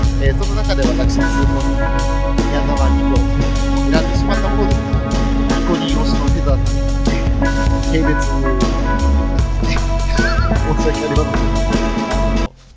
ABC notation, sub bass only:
X:1
M:4/4
L:1/16
Q:"Swing 16ths" 1/4=77
K:Bdor
V:1 name="Sub bass" clef=bass
F,,,8 F,,,6 C,, F,,, | F,,,8 z2 F,,,2 E,,, z F,,,2 | F,,,8 F,,,6 C,, F,,, | F,,,8 z2 F,,,2 E,,, z F,,,2 |]